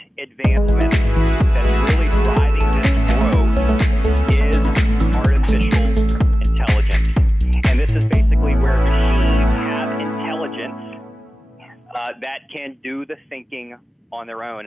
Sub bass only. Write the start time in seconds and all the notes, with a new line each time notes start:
0.68 A1
1.16 A1
1.64 A1
2.12 A1
2.60 A1
3.08 A1
3.56 B1
4.04 C#2
4.52 A1
5.00 A1
5.48 A1
5.96 A1
6.44 A1
6.92 A1
7.40 B1
7.88 A2
8.12 A1